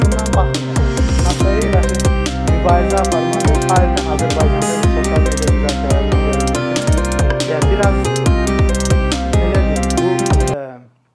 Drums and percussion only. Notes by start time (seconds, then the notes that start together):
0.02 kick, closed hi-hat
0.12 closed hi-hat
0.19 closed hi-hat
0.26 closed hi-hat
0.33 kick, closed hi-hat
0.54 snare, closed hi-hat
0.76 kick, closed hi-hat
0.97 kick, closed hi-hat
1.09 kick
1.19 kick, closed hi-hat
1.26 closed hi-hat
1.30 snare, closed hi-hat
1.40 kick, closed hi-hat
1.62 closed hi-hat
1.73 kick
1.83 closed hi-hat
1.89 closed hi-hat
1.95 closed hi-hat
2.00 closed hi-hat
2.05 kick, closed hi-hat
2.26 snare, closed hi-hat
2.48 kick, closed hi-hat
2.69 kick
2.90 closed hi-hat
2.97 closed hi-hat
3.05 closed hi-hat
3.12 closed hi-hat
3.33 closed hi-hat
3.40 closed hi-hat
3.45 kick, closed hi-hat
3.55 closed hi-hat
3.62 closed hi-hat
3.69 closed hi-hat
3.76 kick, closed hi-hat
3.97 snare, closed hi-hat
4.19 closed hi-hat
4.30 snare
4.40 kick, closed hi-hat
4.62 open hi-hat
4.83 kick, closed hi-hat
5.04 closed hi-hat
5.16 kick
5.26 closed hi-hat
5.32 closed hi-hat
5.37 closed hi-hat
5.42 closed hi-hat
5.48 kick, closed hi-hat
5.69 snare, closed hi-hat
5.90 kick, closed hi-hat
6.12 kick
6.33 closed hi-hat
6.40 closed hi-hat
6.47 closed hi-hat
6.55 closed hi-hat
6.76 snare, closed hi-hat
6.82 closed hi-hat
6.87 kick, closed hi-hat
6.92 closed hi-hat
6.98 closed hi-hat
7.05 closed hi-hat
7.12 closed hi-hat
7.19 kick, closed hi-hat
7.30 cross-stick
7.40 snare, closed hi-hat
7.62 kick, closed hi-hat
7.83 kick, closed hi-hat
8.05 closed hi-hat
8.16 closed hi-hat
8.26 kick, closed hi-hat
8.47 closed hi-hat
8.59 kick
8.69 closed hi-hat
8.75 closed hi-hat
8.80 closed hi-hat
8.85 closed hi-hat
8.90 kick, closed hi-hat
9.12 snare, closed hi-hat
9.33 kick, closed hi-hat
9.55 kick
9.76 closed hi-hat
9.83 closed hi-hat
9.90 closed hi-hat
9.98 closed hi-hat
10.19 closed hi-hat
10.26 closed hi-hat
10.30 kick, closed hi-hat
10.40 closed hi-hat
10.48 closed hi-hat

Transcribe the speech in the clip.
Bundan baxmayaraq, nostalgiyaya qarşı mübarizə aparmağı adətən Azərbaycanda indi sosial media müzakirələrindən göründüyü kimi, yəni biraz necə deyim, bu e,